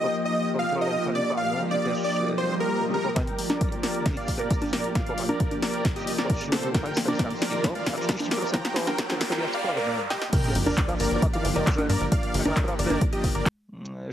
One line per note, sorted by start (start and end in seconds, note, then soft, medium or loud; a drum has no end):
0.00 0.19 F3 medium
0.00 0.19 A#3 medium
0.00 0.19 G4 medium
0.00 0.16 D#5 medium
0.00 0.19 D#5 medium
0.25 0.41 F3 medium
0.25 0.41 A#3 medium
0.25 0.41 G4 medium
0.25 0.49 D#5 medium
0.25 0.41 D#5 medium
0.59 0.67 F3 medium
0.59 0.67 A#3 medium
0.59 0.67 G4 medium
0.59 0.67 D#5 medium
0.59 0.75 F5 medium
0.70 0.86 F3 medium
0.70 0.86 A#3 medium
0.70 0.86 G4 medium
0.70 0.86 D#5 medium
0.81 1.05 D#5 loud
0.92 1.08 F3 medium
0.92 1.08 A#3 medium
0.92 1.08 G4 medium
0.92 1.08 D#5 medium
1.15 1.31 D5 medium
1.37 1.53 F3 medium
1.37 1.53 A#3 medium
1.37 1.53 G4 medium
1.37 1.53 D#5 medium
1.37 1.61 F5 loud
1.59 1.75 F3 medium
1.59 1.75 A#3 medium
1.59 1.75 G4 medium
1.59 1.75 D#5 medium
1.71 1.95 D5 loud
1.82 1.98 F3 medium
1.82 1.98 A#3 medium
1.82 1.97 G4 medium
1.82 1.98 D#5 medium
2.04 2.20 F3 medium
2.04 2.20 A#3 medium
2.04 2.20 G4 medium
2.04 2.28 D5 medium
2.04 2.20 D#5 medium
2.27 swell medium
2.38 2.46 F3 medium
2.38 2.46 A#3 medium
2.38 2.46 G4 medium
2.38 2.54 C5 medium
2.38 2.46 D#5 medium
2.49 2.65 F3 medium
2.49 2.65 A#3 medium
2.49 2.65 G4 medium
2.49 2.65 D#5 medium
2.60 2.84 A#4 medium
2.72 2.87 F3 medium
2.72 2.87 A#3 medium
2.72 2.87 G4 medium
2.72 2.87 D#5 medium
2.94 3.10 A#4 medium
3.16 3.32 F3 medium
3.16 3.32 A#3 medium
3.16 3.32 G4 medium
3.16 3.40 A#4 medium
3.16 3.32 D5 medium
3.16 3.40 G5 loud
3.16 kick loud
3.16 snare soft
3.16 closed hi-hat medium
3.16 riser medium
3.27 closed hi-hat soft
3.39 3.54 F3 medium
3.39 3.54 A#3 medium
3.39 3.54 G4 medium
3.39 3.54 D5 medium
3.39 open hi-hat loud
3.50 3.74 A#4 medium
3.50 3.74 D5 medium
3.50 snare soft
3.50 closed hi-hat soft
3.50 high conga medium
3.61 3.77 F3 medium
3.61 3.77 A#3 medium
3.61 3.77 G4 medium
3.61 3.77 D5 medium
3.61 kick loud
3.61 closed hi-hat medium
3.72 closed hi-hat soft
3.83 3.99 F3 medium
3.83 3.99 A#3 medium
3.83 3.99 G4 medium
3.83 4.07 A#4 medium
3.83 4.07 D5 medium
3.83 3.99 D5 medium
3.83 snare soft
3.83 open hi-hat medium
3.95 closed hi-hat soft
4.06 kick loud
4.06 snare medium
4.06 closed hi-hat medium
4.17 4.25 F3 medium
4.17 4.25 A#3 medium
4.17 4.25 G4 medium
4.17 4.33 D5 medium
4.17 4.25 D5 medium
4.17 4.33 F5 medium
4.17 closed hi-hat soft
4.28 4.44 F3 medium
4.28 4.44 A#3 medium
4.28 4.44 G4 medium
4.28 4.44 D5 medium
4.28 kick medium
4.28 open hi-hat loud
4.39 4.63 A#4 medium
4.39 4.63 D5 loud
4.50 4.66 F3 medium
4.50 4.66 A#3 medium
4.50 4.66 G4 medium
4.50 4.66 D5 medium
4.50 kick loud
4.50 closed hi-hat medium
4.62 closed hi-hat soft
4.62 high conga medium
4.73 4.89 A#4 medium
4.73 4.89 D5 medium
4.73 snare medium
4.73 open hi-hat medium
4.84 closed hi-hat soft
4.95 5.11 F3 medium
4.95 5.11 A#3 medium
4.95 5.11 G4 medium
4.95 5.19 D5 medium
4.95 5.11 D5 medium
4.95 5.19 F5 loud
4.95 kick loud
4.95 snare medium
4.95 closed hi-hat medium
5.07 closed hi-hat soft
5.18 5.33 F3 medium
5.18 5.33 A#3 medium
5.18 5.33 G4 medium
5.18 5.33 D5 medium
5.18 open hi-hat loud
5.29 5.53 A#4 medium
5.29 5.53 D5 medium
5.29 closed hi-hat soft
5.29 high conga medium
5.40 5.56 F3 medium
5.40 5.56 A#3 medium
5.40 5.56 G4 medium
5.40 5.56 D5 medium
5.40 kick loud
5.40 closed hi-hat medium
5.51 closed hi-hat soft
5.51 high conga medium
5.62 5.78 F3 medium
5.62 5.78 A#3 medium
5.62 5.78 G4 medium
5.62 5.87 A#4 medium
5.62 5.78 D5 medium
5.62 5.87 D5 medium
5.62 snare medium
5.62 open hi-hat medium
5.74 closed hi-hat soft
5.85 kick loud
5.85 snare medium
5.85 closed hi-hat medium
5.96 6.04 F3 medium
5.96 6.04 A#3 medium
5.96 6.04 G4 medium
5.96 6.12 G4 medium
5.96 6.04 D5 medium
5.96 6.12 D#5 medium
5.96 closed hi-hat soft
6.07 6.23 F3 medium
6.07 6.23 A#3 medium
6.07 6.23 G4 medium
6.07 6.23 D5 medium
6.07 open hi-hat loud
6.18 6.43 A#4 medium
6.18 6.43 D5 loud
6.18 snare medium
6.18 closed hi-hat soft
6.29 6.45 F3 medium
6.29 6.45 A#3 medium
6.29 6.45 G4 medium
6.29 6.45 D5 medium
6.29 kick loud
6.29 closed hi-hat loud
6.41 closed hi-hat soft
6.52 6.68 A4 medium
6.52 6.68 C5 medium
6.52 snare medium
6.52 open hi-hat medium
6.63 closed hi-hat soft
6.74 6.90 F3 medium
6.74 6.90 A#3 medium
6.74 6.90 G4 medium
6.74 6.99 A#4 medium
6.74 6.90 C5 medium
6.74 6.99 G5 loud
6.74 kick loud
6.74 snare medium
6.74 closed hi-hat medium
6.86 closed hi-hat soft
6.97 7.13 F3 medium
6.97 7.13 A#3 medium
6.97 7.13 G4 medium
6.97 7.13 C5 medium
6.97 snare medium
6.97 open hi-hat loud
7.08 7.32 A#4 medium
7.08 7.32 D5 medium
7.08 closed hi-hat soft
7.08 high conga medium
7.19 7.35 F3 medium
7.19 7.35 A#3 medium
7.19 7.35 G4 medium
7.19 7.35 C5 medium
7.19 kick loud
7.19 snare medium
7.19 closed hi-hat medium
7.31 closed hi-hat soft
7.42 7.57 F3 medium
7.42 7.57 A#3 medium
7.42 7.57 G4 medium
7.42 7.66 A#4 medium
7.42 7.57 C5 medium
7.42 7.66 D5 medium
7.42 snare medium
7.42 open hi-hat loud
7.53 closed hi-hat soft
7.64 kick loud
7.64 snare medium
7.64 closed hi-hat medium
7.75 7.83 F3 medium
7.75 7.83 A#3 medium
7.75 7.83 G4 medium
7.75 7.83 C5 medium
7.75 7.91 D5 medium
7.75 7.91 F5 medium
7.75 closed hi-hat soft
7.86 8.02 F3 loud
7.86 8.02 A#3 medium
7.86 8.02 G4 loud
7.86 8.02 C5 loud
7.86 kick medium
7.86 snare medium
7.86 open hi-hat loud
7.98 8.22 A#4 medium
7.98 8.22 D5 medium
7.98 closed hi-hat soft
8.09 8.25 F3 medium
8.09 8.25 A#3 medium
8.09 8.25 G4 medium
8.09 8.25 C5 medium
8.09 kick loud
8.09 snare medium
8.09 closed hi-hat medium
8.20 closed hi-hat soft
8.20 high conga medium
8.31 8.47 A#4 medium
8.31 8.47 D5 medium
8.31 snare medium
8.31 open hi-hat medium
8.42 closed hi-hat soft
8.54 8.69 F3 medium
8.54 8.69 A#3 medium
8.54 8.69 G4 medium
8.54 8.69 C5 medium
8.54 8.78 G5 medium
8.54 8.78 A#5 loud
8.54 kick loud
8.54 snare medium
8.54 closed hi-hat medium
8.54 noise sweep medium
8.65 snare medium
8.65 closed hi-hat soft
8.76 8.92 F3 medium
8.76 8.92 A#3 medium
8.76 8.92 G4 medium
8.76 8.92 C5 medium
8.76 snare medium
8.76 open hi-hat loud
8.87 9.11 A#4 medium
8.87 9.11 G5 medium
8.87 snare medium
8.87 high conga medium
8.98 9.14 F3 medium
8.98 9.14 A#3 medium
8.98 9.14 G4 medium
8.98 9.14 C5 medium
8.98 kick loud
8.98 snare loud
8.98 closed hi-hat medium
9.10 snare medium
9.10 closed hi-hat soft
9.10 high conga medium
9.21 9.37 F3 loud
9.21 9.37 A#3 medium
9.21 9.37 G4 medium
9.21 9.45 A#4 medium
9.21 9.36 C5 loud
9.21 9.45 G5 loud
9.21 snare loud
9.21 open hi-hat loud
9.32 snare medium
9.32 closed hi-hat soft
9.54 9.70 D5 medium
9.54 9.70 F5 medium
9.77 10.01 A#4 medium
9.77 10.01 D5 medium
10.10 10.26 G4 medium
10.10 10.26 D#5 medium
10.10 snare medium
10.22 snare medium
10.33 10.48 F3 medium
10.33 10.48 A#3 medium
10.33 10.48 D4 medium
10.33 10.48 G4 medium
10.33 10.57 A#4 medium
10.33 10.57 G5 loud
10.33 kick loud
10.33 closed hi-hat loud
10.33 crash loud
10.33 sub drop medium
10.44 closed hi-hat soft
10.55 10.62 G1 medium
10.55 10.71 F3 medium
10.55 10.71 A#3 medium
10.55 10.71 D4 medium
10.55 10.71 G4 medium
10.55 open hi-hat loud
10.66 10.74 G1 medium
10.66 10.90 A#4 medium
10.66 10.90 D5 loud
10.66 high conga medium
10.78 10.93 F3 medium
10.78 10.93 A#3 medium
10.78 10.93 D4 medium
10.78 10.93 G4 medium
10.78 kick loud
10.78 clap loud
10.78 closed hi-hat medium
10.89 closed hi-hat soft
11.00 11.07 G1 loud
11.00 11.16 F3 medium
11.00 11.16 A#3 medium
11.00 11.16 D4 medium
11.00 11.16 G4 loud
11.00 11.24 A#4 medium
11.00 11.24 D5 medium
11.00 open hi-hat medium
11.11 11.18 G1 medium
11.11 closed hi-hat soft
11.22 kick loud
11.22 closed hi-hat loud
11.33 11.41 F3 medium
11.33 11.41 A#3 medium
11.33 11.41 D4 medium
11.33 11.41 G4 medium
11.33 11.49 D5 medium
11.33 11.49 F5 medium
11.33 closed hi-hat soft
11.45 11.52 G1 loud
11.45 11.60 F3 loud
11.45 11.60 A#3 loud
11.45 11.60 D4 medium
11.45 11.60 G4 loud
11.45 open hi-hat loud
11.56 11.63 G1 medium
11.56 11.80 A#4 medium
11.56 11.80 D5 loud
11.56 closed hi-hat soft
11.67 11.83 F3 loud
11.67 11.83 A#3 medium
11.67 11.83 D4 medium
11.67 11.83 G4 medium
11.67 kick loud
11.67 clap loud
11.67 closed hi-hat loud
11.78 closed hi-hat soft
11.78 high conga medium
11.89 11.97 G2 medium
11.89 12.05 A#4 medium
11.89 12.05 D5 medium
11.89 open hi-hat medium
12.01 12.08 G1 medium
12.12 12.27 F3 medium
12.12 12.27 A#3 medium
12.12 12.27 D4 medium
12.12 12.27 G4 medium
12.12 12.36 D5 medium
12.12 12.36 F5 loud
12.12 kick loud
12.12 closed hi-hat loud
12.23 closed hi-hat soft
12.34 12.42 G1 loud
12.34 12.50 F3 medium
12.34 12.50 A#3 medium
12.34 12.50 D4 medium
12.34 12.50 G4 medium
12.34 open hi-hat loud
12.45 12.53 G1 medium
12.45 12.69 A#4 medium
12.45 12.69 D5 medium
12.45 high conga medium
12.57 12.72 F3 medium
12.57 12.72 A#3 medium
12.57 12.72 D4 medium
12.57 12.72 G4 medium
12.57 kick loud
12.57 clap loud
12.57 closed hi-hat medium
12.68 closed hi-hat soft
12.79 12.86 G1 loud
12.79 12.95 F3 medium
12.79 12.95 A#3 medium
12.79 12.95 D4 loud
12.79 12.95 G4 medium
12.79 13.03 A#4 medium
12.79 13.03 D5 loud
12.79 open hi-hat loud
12.90 12.98 G1 medium
12.90 closed hi-hat soft
12.90 high conga medium
13.01 kick loud
13.01 closed hi-hat loud
13.12 13.20 F3 loud
13.12 13.20 A#3 medium
13.12 13.20 D4 medium
13.12 13.29 G4 medium
13.12 13.20 G4 medium
13.12 13.29 D#5 medium
13.12 closed hi-hat soft
13.24 13.31 G1 medium
13.24 13.39 F3 medium
13.24 13.39 A#3 medium
13.24 13.39 D4 medium
13.24 13.39 G4 medium
13.24 kick medium
13.24 open hi-hat loud
13.35 13.42 G1 medium
13.35 13.49 A#4 medium
13.35 13.49 D5 loud
13.35 closed hi-hat soft